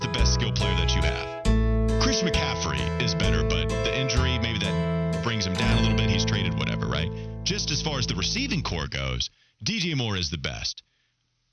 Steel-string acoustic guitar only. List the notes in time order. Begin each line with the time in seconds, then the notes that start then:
Already playing: E3 E4 G#4 B4
0.18 B2
0.60 E4 G#4 B4
1.02 E4 G#4 B4
1.45 A3
1.88 E4 A4 C5
2.34 E3
2.77 E4 A4 C5
3.23 A3
3.69 E4 A4 C5
4.17 E3
4.64 E4 A4 C5
5.13 E4 A4 C5
5.55 A2 E3
5.62 A3 E4
5.68 C5 A5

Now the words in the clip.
the best skill player that you have. Christian McCaffrey is better, but the injury, maybe that brings him down a little bit. He's traded, whatever, right? Just as far as the receiving corps goes, DJ Moore is the best.